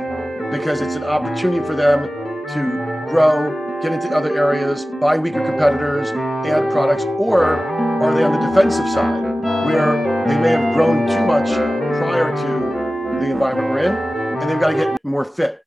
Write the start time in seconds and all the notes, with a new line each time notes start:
Already playing: F4 G4 A4
0.00 C4 C5
0.08 E2
0.18 A4
0.39 A2 C4 A4
0.59 F4 A4
0.70 F2
0.80 C4
1.00 F2
1.21 A#2 C4 E4
1.43 G4
1.52 F2
1.63 A4
1.83 F2 A4
2.04 D4 A#4
2.14 A2
2.25 F4 A4
2.44 D3 A4
2.66 C4
2.75 A#2
2.86 A4
3.06 C3 A#4
3.27 D4
3.48 F4 G4
3.68 C4
3.88 G4
4.09 C4 A4
4.30 G4
4.51 C4
4.71 A4
4.92 C4
5.32 A2 C4 C5
5.55 G4
5.63 E2 A4
5.73 C4
5.94 A2 A4
6.14 C3 C4 G4
6.45 A2
6.56 G4
6.76 C3 C4
6.96 A2 G4
7.28 A2
7.37 E2 D4 A4
7.58 G4
7.68 E3 G4
7.78 A#3
7.99 C3 G4
8.19 E3 E4 G4
8.39 A#3
8.50 E2
8.61 E2 E4 G4
8.91 E2
9.02 A#3
9.22 D2
9.42 G2 A#3 E5
9.63 F4
9.73 D3 D5
9.84 A#3
10.04 G2 G4 C5
10.24 A#2 A#3 A#4
10.46 F5
10.56 G2
10.66 F4
10.78 D5
10.86 A#2 A#3
11.06 G2 G4 D5
11.29 C5
11.39 G2
11.48 D2 D4 C5
11.67 A4
11.79 D3 A#4
11.88 C4 A4
12.10 C3
12.29 D3 G4 A4
12.51 C4
12.61 D2
12.70 D2 F4 A4
13.02 D2
13.12 C4
13.32 C2
13.52 A2 C4 C5
13.72 G4
13.84 E2 A4
13.92 C4
14.13 A2 A4
14.33 C3 C4 G4
14.65 A2
14.74 G4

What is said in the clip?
because it's an opportunity for them to grow, get into other areas, buy weaker competitors, add products, or are they on the defensive side where they may have grown too much prior to the environment we're in and they've got to get more fit.